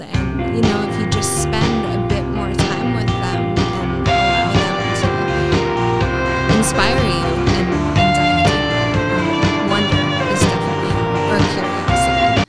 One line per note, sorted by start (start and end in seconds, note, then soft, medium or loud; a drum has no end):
0.13 0.46 C2 medium
0.13 2.09 C3 medium
0.13 kick medium
0.13 closed hi-hat medium
0.39 1.36 F4 medium
0.51 0.61 A1 medium
0.63 0.84 G1 medium
0.63 1.12 G4 medium
0.63 kick medium
0.63 snare loud
0.63 closed hi-hat medium
0.88 1.09 A1 medium
0.88 2.83 A#3 medium
1.12 1.33 G1 medium
1.12 1.61 G4 medium
1.12 kick medium
1.12 closed hi-hat medium
1.36 1.78 D2 medium
1.36 1.86 F4 soft
1.61 2.59 G4 medium
1.61 kick medium
1.61 snare medium
1.61 closed hi-hat medium
1.85 2.06 A#1 medium
1.85 2.35 F4 medium
2.10 2.60 C2 medium
2.10 3.80 C3 medium
2.10 kick medium
2.10 closed hi-hat medium
2.35 3.32 F4 medium
2.59 2.80 G1 medium
2.59 3.07 G4 medium
2.59 kick medium
2.59 snare loud
2.59 closed hi-hat medium
2.84 3.25 A#1 medium
2.84 4.08 A#3 medium
3.08 3.56 G4 medium
3.08 kick medium
3.08 closed hi-hat medium
3.32 3.53 A1 medium
3.32 4.57 F4 medium
3.56 3.77 A#1 medium
3.56 4.54 G4 medium
3.56 kick medium
3.56 snare medium
3.56 closed hi-hat medium
3.81 4.02 C2 medium
3.81 4.04 C3 medium
4.05 4.37 C2 loud
4.05 4.79 C3 medium
4.05 6.00 C3 medium
4.05 4.77 F3 medium
4.05 4.78 A#3 medium
4.05 4.80 F4 medium
4.05 4.80 G4 medium
4.05 4.52 F5 loud
4.05 kick loud
4.05 crash medium
4.29 4.77 A#3 medium
4.29 open hi-hat medium
4.42 4.53 A1 medium
4.54 4.75 G1 medium
4.54 5.02 G4 medium
4.54 5.06 D5 medium
4.54 kick loud
4.54 snare loud
4.54 closed hi-hat medium
4.77 5.03 A1 medium
4.77 5.25 F3 medium
4.77 5.50 A#3 medium
4.77 5.26 A#3 medium
4.77 5.28 F4 medium
4.77 5.28 G4 medium
4.77 open hi-hat medium
5.03 5.29 G1 medium
5.03 5.75 G4 medium
5.03 5.55 C5 medium
5.03 kick loud
5.03 closed hi-hat medium
5.25 5.69 D2 medium
5.25 5.39 F3 medium
5.25 5.40 A#3 medium
5.25 7.22 F4 medium
5.25 5.40 F4 medium
5.25 5.38 G4 medium
5.25 open hi-hat medium
5.39 5.51 A#3 soft
5.39 5.52 F4 soft
5.39 5.52 G4 soft
5.51 5.74 F3 medium
5.51 6.24 A#3 medium
5.51 5.75 A#3 medium
5.51 5.77 F4 medium
5.51 5.77 G4 medium
5.51 6.03 A#4 medium
5.51 kick loud
5.51 snare medium
5.51 closed hi-hat medium
5.76 5.97 A#1 medium
5.76 6.00 F3 medium
5.76 6.01 A#3 medium
5.76 6.01 F4 medium
5.76 6.48 G4 medium
5.76 6.02 G4 medium
5.76 open hi-hat medium
6.00 6.32 C2 medium
6.00 6.74 C3 medium
6.00 7.71 C3 medium
6.00 6.73 F3 medium
6.00 6.73 A#3 medium
6.00 6.76 F4 medium
6.00 6.75 G4 medium
6.00 6.73 C5 loud
6.00 kick loud
6.00 closed hi-hat medium
6.25 6.72 A#3 medium
6.25 open hi-hat medium
6.37 6.48 C2 medium
6.49 6.70 D2 medium
6.49 6.97 G4 medium
6.49 kick loud
6.49 snare loud
6.49 closed hi-hat medium
6.74 6.95 C2 medium
6.74 7.21 F3 medium
6.74 7.45 A#3 medium
6.74 7.22 A#3 medium
6.74 7.24 F4 medium
6.74 7.23 G4 medium
6.74 7.20 C5 medium
6.74 open hi-hat medium
6.98 7.19 D2 medium
6.98 7.77 G4 medium
6.98 kick medium
6.98 closed hi-hat medium
7.21 7.64 C2 medium
7.21 7.34 F3 medium
7.21 7.35 A#3 medium
7.21 9.18 F4 medium
7.21 7.34 F4 medium
7.21 7.33 G4 medium
7.21 open hi-hat medium
7.34 7.46 A#3 soft
7.34 7.47 F4 soft
7.34 7.47 G4 medium
7.46 7.70 F3 medium
7.46 7.76 A#3 medium
7.46 7.72 A#3 medium
7.46 7.72 F4 medium
7.46 7.73 G4 medium
7.46 kick loud
7.46 snare medium
7.46 closed hi-hat medium
7.71 8.24 D2 medium
7.71 7.95 D3 medium
7.71 7.94 F3 medium
7.71 7.95 D4 medium
7.71 7.97 E4 medium
7.71 7.97 A4 medium
7.71 open hi-hat medium
7.95 8.73 D3 medium
7.95 11.45 D3 medium
7.95 8.68 F3 medium
7.95 8.69 D4 medium
7.95 8.70 A4 medium
7.95 8.47 F5 loud
7.95 kick loud
7.95 closed hi-hat medium
8.20 8.68 D4 medium
8.20 open hi-hat medium
8.32 8.43 E2 medium
8.44 8.66 C2 medium
8.44 8.92 A4 medium
8.44 8.95 D5 loud
8.44 kick loud
8.44 snare loud
8.44 closed hi-hat medium
8.68 8.90 A#1 medium
8.68 9.17 F3 medium
8.68 9.42 D4 medium
8.68 9.19 D4 medium
8.68 9.19 E4 medium
8.68 9.19 A4 medium
8.68 open hi-hat medium
8.93 9.14 A1 medium
8.93 9.72 A4 medium
8.93 9.29 C5 medium
8.93 kick medium
8.93 closed hi-hat medium
9.17 9.59 G1 medium
9.17 9.30 F3 soft
9.17 9.31 D4 medium
9.17 9.72 E4 medium
9.17 9.30 E4 medium
9.17 9.29 A4 medium
9.17 open hi-hat medium
9.30 9.42 D4 soft
9.30 9.43 E4 soft
9.30 9.43 A4 soft
9.30 9.66 D5 medium
9.42 9.66 F3 medium
9.42 10.16 D4 medium
9.42 9.68 D4 medium
9.42 9.68 E4 medium
9.42 9.69 A4 medium
9.42 kick loud
9.42 snare loud
9.42 closed hi-hat medium
9.66 9.88 G1 loud
9.66 9.91 G2 medium
9.66 9.91 F3 medium
9.66 9.92 A#3 medium
9.66 9.92 D4 medium
9.66 9.92 G4 medium
9.66 10.21 D5 medium
9.66 open hi-hat medium
9.91 10.23 G1 medium
9.91 10.65 G2 medium
9.91 11.88 G2 medium
9.91 10.65 D3 medium
9.91 10.64 F3 medium
9.91 10.66 A#3 medium
9.91 10.66 D4 medium
9.91 10.68 G4 medium
9.91 kick medium
9.91 closed hi-hat medium
10.17 10.65 A#3 medium
10.17 10.47 C5 medium
10.17 open hi-hat medium
10.29 10.39 G1 medium
10.41 10.62 A1 loud
10.41 10.90 G4 medium
10.41 kick loud
10.41 snare loud
10.41 closed hi-hat medium
10.46 10.92 A#4 medium
10.65 10.86 G1 medium
10.65 11.13 F3 medium
10.65 11.39 A#3 medium
10.65 11.15 A#3 medium
10.65 11.15 D4 medium
10.65 11.17 G4 medium
10.65 open hi-hat medium
10.90 11.11 A1 medium
10.90 11.62 G4 medium
10.90 11.61 A#4 medium
10.90 kick medium
10.90 closed hi-hat medium
11.14 11.56 G1 medium
11.14 11.26 F3 medium
11.14 11.26 A#3 medium
11.14 11.93 D4 medium
11.14 11.25 D4 medium
11.14 11.24 G4 medium
11.14 open hi-hat medium
11.25 11.36 F3 soft
11.25 11.38 A#3 soft
11.25 11.38 D4 soft
11.25 11.38 G4 medium
11.38 11.59 F3 soft
11.38 11.61 A#3 medium
11.38 12.11 A#3 medium
11.38 11.62 D4 medium
11.38 11.63 G4 medium
11.38 kick loud
11.38 snare medium
11.38 closed hi-hat medium
11.61 11.86 F3 medium
11.61 11.87 A#3 medium
11.61 11.88 D4 medium
11.61 12.36 G4 medium
11.61 11.88 G4 medium
11.61 open hi-hat medium
11.86 12.19 C2 medium
11.86 12.44 C3 medium
11.86 12.44 G3 medium
11.86 12.44 A#3 medium
11.86 12.44 F4 medium
11.86 12.44 G4 medium
11.86 12.38 F5 loud
11.86 kick loud
11.86 closed hi-hat medium
12.12 12.44 A#3 medium
12.12 open hi-hat medium
12.24 12.37 A1 medium
12.36 12.44 G1 medium
12.36 12.44 G4 medium
12.36 12.44 D5 loud
12.36 kick loud
12.36 snare loud
12.36 closed hi-hat medium